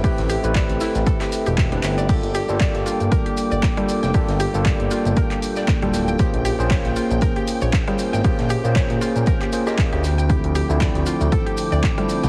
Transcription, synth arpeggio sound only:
X:1
M:4/4
L:1/16
Q:"Swing 16ths" 1/4=117
K:Gdor
V:1 name="Synth arpeggio sound"
G z G z d z E z A G z G z D z d | G z G z d z F z B G z d z G, z g | G z G z d z F z B G z d z G, z g | G z G z _d z F z B G z d z G, z g |
G z G z _d z F z B G z G z G z g | G z G z d z F z A G z d z G, z g |]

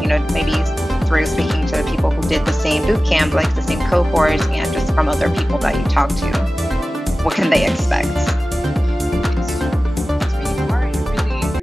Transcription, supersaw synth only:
X:1
M:4/4
L:1/8
Q:1/4=124
K:Cmix
V:1 name="Supersaw synth"
g4 g4 | z2 a3 z3 | g4 g4 | z2 e3 z3 |
f4 f4 | z2 g3 z3 |]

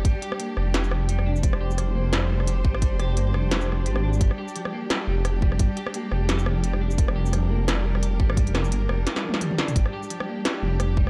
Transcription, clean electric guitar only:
X:1
M:4/4
L:1/8
Q:"Swing 16ths" 1/4=173
K:Gm
V:1 name="Clean electric guitar" clef=bass
G, G B, G, G F, G, D | G, G F, B, G, G, G G, | G, G B, G, G F, G, D | G, G F, B, G, G, G G, |
G, G B, G, G F, G, D | G, G F, B, G, G, G G, | G, G B, G, G F, G, D | G, G F, B, G, G, G G, |]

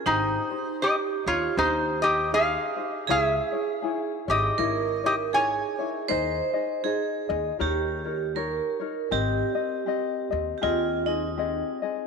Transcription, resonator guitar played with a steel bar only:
X:1
M:4/4
L:1/16
Q:"Swing" 1/4=80
K:Ab
V:1 name="Resonator guitar played with a steel bar"
[Ec]4 [Ge]2 [Fd]2 [Ec]2 [Ge]2 [Af]4 | [A_f]4 z2 [Ge]4 [Ge]2 [da]3 z | z16 | z16 |]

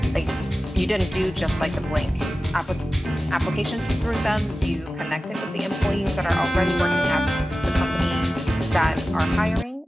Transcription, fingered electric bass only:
X:1
M:4/4
L:1/16
Q:1/4=124
K:Fmix
V:1 name="Fingered electric bass" clef=bass
E,,3 C,,2 z F,, z2 F,,, z F,,,2 z F,,,2 | F,,,2 z F,,,2 z F,,,3 E,,2 z D,,2 z A,,, | E,,3 C,,2 z F,, z8 z | F,, C,, z2 F,, z F,4 C,,2 z3 F,, |
F,, F,,3 F,, z A,,4 z F,,4- F,, |]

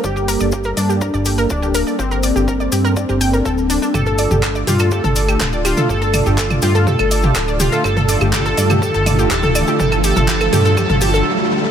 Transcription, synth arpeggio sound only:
X:1
M:4/4
L:1/16
Q:1/4=123
K:Dphr
V:1 name="Synth arpeggio sound"
d G B d G B d G B d G B d G B d | G B d G B d G B d G g B A z D D | G A d G A d G A G A d G A d G A | G A d G A d G A G A d G A d G A |
G A d G G A d G G A d G G A d G | G A G A G A G A G A G A z4 |]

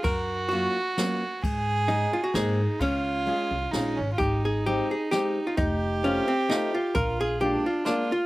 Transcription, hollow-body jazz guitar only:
X:1
M:3/4
L:1/16
Q:"Swing" 1/4=131
K:Db
V:1 name="Hollow-body jazz guitar"
B4 G4 z4 | z4 E2 F G A4 | D8 z4 | [K:Ab] G2 A2 G2 A2 G3 F |
E4 D2 C2 E2 F2 | B2 A2 G2 F2 =D2 F2 |]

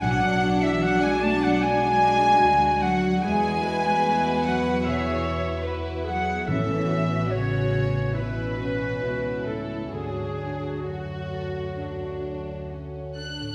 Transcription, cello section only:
X:1
M:4/4
L:1/16
Q:1/4=73
K:A
V:1 name="Cello section" clef=bass
F,3 E, F, G, A, F, G,6 F,2 | G,6 F,2 E,4 z2 F,2 | E,4 C,4 B,,6 A,,2 | G,,4 F,,8 z4 |]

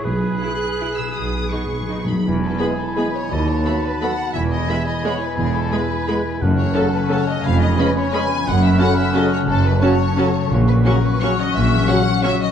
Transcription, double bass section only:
X:1
M:3/4
L:1/8
Q:1/4=172
K:E
V:1 name="Double bass section" clef=bass
B,,,2 z4 | B,,,2 z4 | E,,,2 z4 | D,,2 z4 |
E,,,2 z4 | E,,,2 z4 | F,,,2 z4 | ^E,,,2 z4 |
F,,,2 z4 | F,,,2 z4 | [K:F#mix] A,,,2 z4 | A,,,2 z4 |]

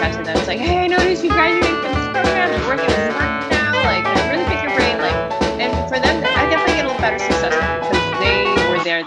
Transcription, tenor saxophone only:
X:1
M:4/4
L:1/8
Q:"Swing" 1/4=190
K:A
V:1 name="Tenor saxophone"
A, z6 z | A2 D =C D C E, ^D, | D, E, ^D, =D, D,2 z =c | A =G E =C A, =G, E, E,- |
E, z6 =c | =G G E =C =G, G, E, E,- | E, z B F B F B F |]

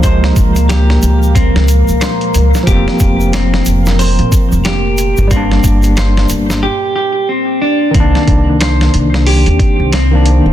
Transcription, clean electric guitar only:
X:1
M:4/4
L:1/8
Q:"Swing 16ths" 1/4=91
K:Cm
V:1 name="Clean electric guitar"
c z G2 C z c z | G2 C z c z G2 | C z c z G G C D | C z c z G2 C z |]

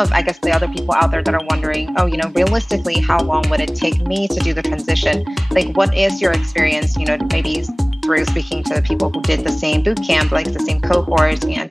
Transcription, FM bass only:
X:1
M:4/4
L:1/16
Q:"Swing 16ths" 1/4=124
K:C#m
V:1 name="FM bass" clef=bass
z3 C,, z2 C,, z2 E,, E,, z2 B,,, B,,, z | z3 C,, z2 C,, z2 C,, D,, C,, z G,,, C,, z | z3 C,, z2 C,, z2 E,, E,, z2 B,,, B,,, z | z3 C,, z2 C,, z4 G,,, z B,,, C,, z |
z3 C,, z2 C,, z2 E,, E,, z2 B,,, B,,, z | z3 C,, z2 C,, z2 C,, D,, C,, z G,,, C,, z |]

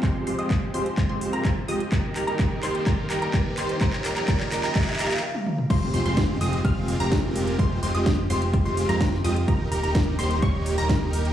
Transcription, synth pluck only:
X:1
M:4/4
L:1/16
Q:1/4=127
K:Fm
V:1 name="Synth pluck"
c'2 c' e' z2 c' z2 c'2 b z2 e' z | b2 b b3 c'2 b2 b b3 c'2 | b2 b b b2 b b b2 b2 z4 | c'2 c' c'3 e'2 f'3 b4- b |
c'2 c' e' z2 c' z2 c'2 b z2 e' z | b2 b b3 c'2 d'3 b4- b |]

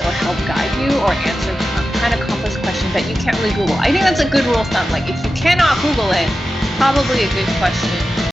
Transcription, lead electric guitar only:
X:1
M:4/4
L:1/8
Q:1/4=173
K:Flyd
V:1 name="Lead electric guitar"
z [eg] [eg] [eg] [c_e] [ce] [ce] [=Ec] | [Ec] [Ec] c6 | z4 g f g _e- | _e e f4 z2 |
z8 | [K:Bblyd] z3 e d d2 e |]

